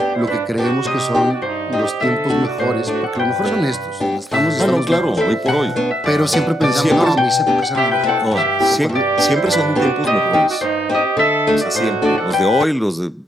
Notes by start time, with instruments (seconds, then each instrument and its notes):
Already playing: steel-string acoustic guitar G2, trumpet G4, harp D5 E5 F#5
0.00 steel-string acoustic guitar B3 D4 G4
0.15 trumpet E4, harp C5
0.27 steel-string acoustic guitar G2, trumpet D4, harp B4
0.58 steel-string acoustic guitar B3 D4 G4, harp D5
0.63 trumpet F#4
0.85 steel-string acoustic guitar C3, harp D#5
0.90 trumpet G4
1.15 steel-string acoustic guitar C4 D#4 G4
1.30 trumpet F#4, harp D5
1.42 steel-string acoustic guitar G2, harp C5
1.47 trumpet D#4
1.73 steel-string acoustic guitar C4 D#4 G4, harp D#5
1.77 trumpet G4
2.01 steel-string acoustic guitar D3, harp E5
2.05 trumpet A4
2.30 steel-string acoustic guitar A3 D4 F#4
2.44 trumpet F#4, harp D5
2.58 steel-string acoustic guitar A2, trumpet F#4, harp C5
2.87 steel-string acoustic guitar A3 D4 F#4, harp D5
2.92 trumpet F#4
3.04 trumpet A4, harp F#5
3.15 steel-string acoustic guitar G2
3.19 trumpet B4, harp G5
3.45 steel-string acoustic guitar B3 D4 G4
3.72 steel-string acoustic guitar G2
4.00 steel-string acoustic guitar B3 D4 G4
4.31 steel-string acoustic guitar A2, harp E5
4.59 steel-string acoustic guitar C4 E4 A4
4.76 harp D5
4.88 steel-string acoustic guitar E2, harp C5
5.17 steel-string acoustic guitar C4 E4 A4, harp E5
5.46 steel-string acoustic guitar B2, harp F#5
5.76 steel-string acoustic guitar B3 D4 F#4
5.91 harp E5
6.04 steel-string acoustic guitar F#2, harp D5
6.33 steel-string acoustic guitar B3 D4 F#4, harp F#5
6.61 steel-string acoustic guitar B2, harp D5
6.90 steel-string acoustic guitar B3 D4 G4
7.05 harp A5
7.17 steel-string acoustic guitar B2, harp G5
7.47 steel-string acoustic guitar B3 D4 G4, harp G5
7.62 harp F#5
7.75 steel-string acoustic guitar C3, trumpet G4, harp E5
7.91 trumpet B4, harp G5
8.03 steel-string acoustic guitar C4 E4 G4, trumpet A4
8.09 harp F#5
8.24 trumpet A4, harp F#5
8.31 steel-string acoustic guitar G2, trumpet G4
8.37 harp E5
8.60 steel-string acoustic guitar C4 E4 G4
8.89 steel-string acoustic guitar G2, trumpet G4
8.95 harp D5
9.18 steel-string acoustic guitar B3 D4 G4
9.35 trumpet E4, harp C5
9.46 steel-string acoustic guitar G2, trumpet D4
9.52 harp B4
9.75 steel-string acoustic guitar B3 D4 G4, trumpet F#4
9.82 harp D5
10.04 steel-string acoustic guitar C3, trumpet G4, harp D#5
10.33 steel-string acoustic guitar C4 D#4 G4
10.50 trumpet F#4, harp D5
10.61 steel-string acoustic guitar G2, trumpet D#4, harp C5
10.89 steel-string acoustic guitar C4 D#4 G4, trumpet G4
10.94 harp D#5
11.17 steel-string acoustic guitar D3, trumpet A4, harp E5
11.47 steel-string acoustic guitar A3 D4 F#4
11.61 trumpet F#4, harp D5
11.75 steel-string acoustic guitar A2, trumpet F#4, harp C5
12.02 steel-string acoustic guitar A3 D4 F#4, trumpet F#4, harp D5
12.18 trumpet A4, harp F#5
12.30 steel-string acoustic guitar G2, trumpet B4, harp G5
12.60 steel-string acoustic guitar B3